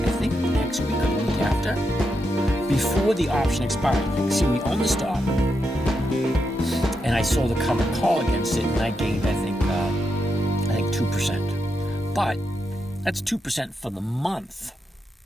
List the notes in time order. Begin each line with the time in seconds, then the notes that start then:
Already playing: F3 C4 D#4 A#4
0.06 A#3 D#4 F4 A#4, kick, snare, clap, closed hi-hat, high conga
0.09 clap
0.20 F1, muted clean electric guitar stroke
0.31 F2, muted clean electric guitar stroke, open hi-hat, muted conga
0.44 A#3 D#4 F4 A#4, snare
0.55 A#3 D#4 F4 A#4, kick, closed hi-hat, muted conga
0.68 muted clean electric guitar stroke
0.79 D2, muted clean electric guitar stroke, clap, open hi-hat, muted conga
0.92 A#3 D#4 F4 A#4
1.03 A#3 D#4 F4 A#4, kick, snare, clap, high conga
1.17 muted clean electric guitar stroke, snare
1.28 F#1, muted clean electric guitar stroke, snare
1.40 A#3 D#4 F4 A#4, snare, high conga
1.50 G1 G3 D4 F4 A#4, kick, closed hi-hat
1.65 muted clean electric guitar stroke
1.76 G3 D4 F4 A#4, open hi-hat
1.89 A#1 G3 D4 F4 A#4
1.99 G3 D4 F4 A#4, kick, snare, clap, closed hi-hat, high conga
2.13 G1, muted clean electric guitar stroke
2.23 G2, muted clean electric guitar stroke, open hi-hat, muted conga
2.37 G3 D4 F4 A#4, snare
2.48 G3 D4 F4 A#4, kick, closed hi-hat, muted conga, low conga
2.61 muted clean electric guitar stroke
2.72 D2, muted clean electric guitar stroke, clap, open hi-hat, muted conga
2.84 G3 D4 F4 A#4
2.96 G3 D4 F4 A#4, kick, snare, clap, closed hi-hat, high conga
2.98 clap
3.09 muted clean electric guitar stroke
3.21 F#1, muted clean electric guitar stroke, open hi-hat
3.33 G3 D4 F4 A#4, high conga
3.44 G1 D#3 A#3 D4 G4 A#4, kick, closed hi-hat
3.58 muted clean electric guitar stroke
3.69 A#3 D4 G4 A#4, open hi-hat
3.82 A#1 A#3 D4 G4 A#4
3.92 A#3 D4 G4 A#4, kick, snare, clap, closed hi-hat, high conga
3.95 clap
4.06 G1, muted clean electric guitar stroke
4.17 G2, muted clean electric guitar stroke, open hi-hat, muted conga
4.31 A#3 D4 G4 A#4
4.41 A#3 D4 G4 A#4, kick, closed hi-hat, muted conga
4.56 muted clean electric guitar stroke
4.65 D#2, muted clean electric guitar stroke, clap, open hi-hat, muted conga
4.80 A#3 D4 G4 A#4
4.89 A#3 D4 G4 A#4, kick, snare, clap, closed hi-hat, high conga
4.92 clap
5.04 muted clean electric guitar stroke
5.13 C2 C3 A#3 E4, muted clean electric guitar stroke, open hi-hat
5.27 G3 C4 E4 A#4, high conga
5.38 G3 C4 E4 A#4, kick, closed hi-hat
5.51 muted clean electric guitar stroke
5.62 G3 C4 E4 A#4, open hi-hat
5.75 D2 G3 C4 E4 A#4
5.86 G3 C4 E4 A#4, kick, snare, clap, closed hi-hat, high conga
5.89 clap
5.99 C2, muted clean electric guitar stroke
6.10 C3, muted clean electric guitar stroke, open hi-hat, muted conga
6.24 G3 C4 E4 A#4, snare
6.35 G3 C4 E4 A#4, kick, closed hi-hat, low conga
6.49 muted clean electric guitar stroke
6.59 E2, muted clean electric guitar stroke, clap, open hi-hat, muted conga
6.72 G3 C4 E4 A#4
6.83 G3 C4 E4 A#4, kick, snare, clap, closed hi-hat, high conga
6.85 clap
6.95 muted clean electric guitar stroke
7.06 E1, muted clean electric guitar stroke, open hi-hat
7.19 G3 C4 E4 A#4, high conga
7.30 F1 F3 A#3 C4 D#4 F4 A#4, kick, closed hi-hat
7.44 muted clean electric guitar stroke
7.55 A#3 D#4 F4 A#4, open hi-hat
7.68 G1 A#3 D#4 F4 A#4
7.79 F1 A#3 D#4 F4 A#4, kick, snare, clap, closed hi-hat, high conga
7.82 clap
7.92 muted clean electric guitar stroke
8.04 muted clean electric guitar stroke, open hi-hat, muted conga
8.16 A#3 D#4 F4 A#4, snare
8.27 A#3 D#4 F4 A#4, kick, closed hi-hat
8.40 muted clean electric guitar stroke
8.51 D#2, muted clean electric guitar stroke, clap, open hi-hat, muted conga
8.64 A#3 D#4 F4 A#4
8.75 muted clean electric guitar stroke, kick, snare, clap, closed hi-hat, high conga
8.78 clap
8.88 muted clean electric guitar stroke
9.00 F#1 A#3 D#4 F4 A#4, open hi-hat
9.13 muted clean electric guitar stroke, high conga
9.22 G1 G3 D4 F4 A#4, kick, snare, clap, muted conga
9.27 A#4
9.60 G1 G3 D4 F4, kick, clap, crash, muted conga
9.65 A#4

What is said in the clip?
I think next week or the week after, before the option expires. See, we own the stock and I sold a covered call against it, and I gained, I think, uh, I think two percent. But that's two percent for the month,